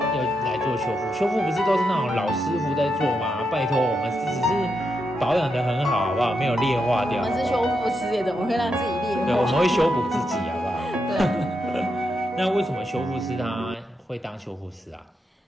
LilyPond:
<<
  \new Staff \with { instrumentName = "Flute" } { \time 3/4 \key d \major \tempo 4 = 82 a''4 fis''4 b''8 r8 | a''2 fis''4 | \key b \major fis''4 gis''8 fis''8 e''8 fis''8 | gis''4 fis''4. r8 |
gis''4 b''4 gis''4 | fis''2~ fis''8 r8 | }
  \new Staff \with { instrumentName = "Grand piano" } { \time 3/4 \key d \major << { d''8. cis''16 a''8. g''16 fis''8. g''16 | a''4 fis''8. g''16 a''8. fis''16 | \key b \major ais''2 cis'''4 | b''4. fis''4. |
cis''8. b'16 gis''8. fis''16 e''8. cis''16 | dis''2~ dis''8 r8 | } \\ { d,16 a16 fis'16 a'16 fis'16 a'16 fis'16 a'16 fis'16 a'16 a16 a,16 | fis,16 a16 d'16 a'16 d'16 d''16 a'16 d''16 a'16 d'16 a16 fis16 | ais,,16 e16 cis'16 fis'16 e'16 cis''16 fis''16 cis''16 e'16 fis'16 e16 ais,16 | b,,16 dis16 b16 fis'16 dis'16 b'16 dis'16 b'16 dis'16 fis'16 dis16 fis,16 |
e,16 e16 b16 gis'16 e'16 gis'16 b16 gis'16 e'16 gis'16 e16 b,16 | fis,16 dis16 b16 fis'16 dis'16 b'16 dis'16 b'16 fis,16 cis16 ais16 fis'16 | } >> }
>>